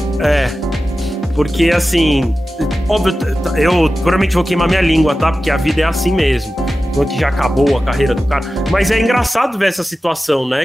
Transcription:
Already playing: A#1 G3 C4 C#4 G4 C5 G5
0.00 closed hi-hat
0.13 closed hi-hat, shaker
0.23 A#1 F5, kick, closed hi-hat, shaker
0.38 snare, closed hi-hat
0.48 closed hi-hat, open hi-hat, shaker
0.62 G1 G3 C4 C#4 F4, closed hi-hat, shaker
0.73 kick, snare, clap, closed hi-hat, shaker
0.87 closed hi-hat, shaker
0.98 A#1, closed hi-hat, open hi-hat, shaker
1.12 snare, closed hi-hat, shaker
1.23 kick, closed hi-hat, shaker
1.37 A#1, closed hi-hat, shaker
1.48 closed hi-hat, open hi-hat, shaker
1.62 snare, closed hi-hat, shaker
1.73 kick, snare, clap, closed hi-hat, shaker
1.86 A#1, snare
1.97 G3 C4 C#4 F4, closed hi-hat, open hi-hat, shaker
2.11 closed hi-hat, shaker
2.22 A#1, kick, closed hi-hat, shaker
2.36 closed hi-hat
2.47 closed hi-hat, open hi-hat, shaker
2.60 G1 G3 C4 C#4 F4, closed hi-hat, shaker
2.71 kick, snare, clap, closed hi-hat, shaker
2.86 closed hi-hat, shaker
2.97 A#1, closed hi-hat, open hi-hat, shaker
3.10 closed hi-hat, shaker
3.21 kick, open hi-hat, shaker
3.35 A#1 G3 C4 C#4 F4, snare, closed hi-hat, shaker
3.46 closed hi-hat, open hi-hat, shaker
3.60 snare, closed hi-hat, shaker
3.71 kick, snare, clap, closed hi-hat, shaker
3.84 A#1 G3 C4 C#4 G4
3.96 closed hi-hat, open hi-hat, shaker
4.10 closed hi-hat, shaker
4.21 A#1 G5, kick, closed hi-hat, shaker
4.34 snare, closed hi-hat
4.46 closed hi-hat, open hi-hat, shaker
4.59 G1 G3 C4 C#4 F4, closed hi-hat, shaker
4.70 kick, snare, clap, closed hi-hat, shaker
4.84 closed hi-hat, shaker
4.95 A#1, closed hi-hat, open hi-hat, shaker
5.09 snare, closed hi-hat, shaker
5.20 kick, closed hi-hat, shaker
5.33 A#1, closed hi-hat, shaker
5.44 closed hi-hat, open hi-hat, shaker
5.58 snare, closed hi-hat, shaker
5.69 kick, snare, clap, closed hi-hat, shaker
5.83 A#1, snare
5.94 G3 C4 C#4 F4, closed hi-hat, open hi-hat, shaker
6.08 closed hi-hat, shaker
6.18 A#1, kick, closed hi-hat, shaker
6.33 closed hi-hat
6.44 closed hi-hat, open hi-hat, shaker
6.57 G1 G3 C4 C#4 F4, closed hi-hat, shaker
6.68 kick, snare, clap, closed hi-hat, shaker
6.82 closed hi-hat, shaker
6.93 A#1, closed hi-hat, open hi-hat, shaker
7.07 closed hi-hat, shaker
7.18 kick, open hi-hat, shaker
7.32 A#1 G3 C4 C#4 F4, snare, closed hi-hat, shaker
7.42 closed hi-hat, open hi-hat, shaker
7.57 snare, closed hi-hat, shaker
7.67 kick, snare, clap, closed hi-hat, shaker
7.81 A#1 G3 C4 C#4 G4
7.93 snare, closed hi-hat, open hi-hat, shaker
8.06 closed hi-hat, shaker
8.17 A#1 F5, kick, closed hi-hat, shaker
8.31 snare, closed hi-hat
8.42 closed hi-hat, open hi-hat, shaker
8.55 G1 G3 C4 C#4 F4, closed hi-hat, shaker
8.67 kick, snare, clap, closed hi-hat, shaker
8.81 closed hi-hat, shaker
8.92 A#1, closed hi-hat, open hi-hat, shaker
9.05 snare, closed hi-hat, shaker
9.16 kick, closed hi-hat, shaker

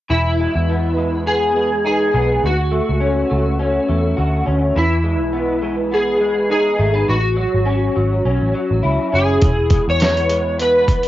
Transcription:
0.10 E1 E3 E4
0.40 G#3
0.55 E2
0.69 B3
0.97 G#3
1.26 B3 G#4
1.56 G#3
1.85 D#4 G#4
2.14 B1 B3
2.44 D2 F#4
2.71 A3
2.89 C#2
3.00 C#4
3.30 C#2 A3
3.59 C#4
3.89 E2 A3
4.17 D2 F#4
4.46 D2 C#4
4.76 E2 E3 E4
5.04 G#3
5.21 B1
5.33 B3
5.62 G#3
5.91 B3 G#4
6.21 G#3
6.50 D#4 G#4
6.78 G#1 A3
6.94 B3
7.09 A1 F#4
7.36 F#3
7.54 G#1
7.65 C#4
7.96 G#1 F#3
8.25 B1 C#4
8.41 A1
8.54 F#3
8.71 A1
8.83 C#2 E4
9.12 F#1 C#4 G#4
9.41 E1 E3, kick, closed hi-hat
9.70 G#3, kick, closed hi-hat
9.88 E2 C#5
10.00 B3, snare, closed hi-hat
10.17 closed hi-hat
10.29 G#3, closed hi-hat
10.58 B3 B4, closed hi-hat
10.88 kick, closed hi-hat
11.03 closed hi-hat

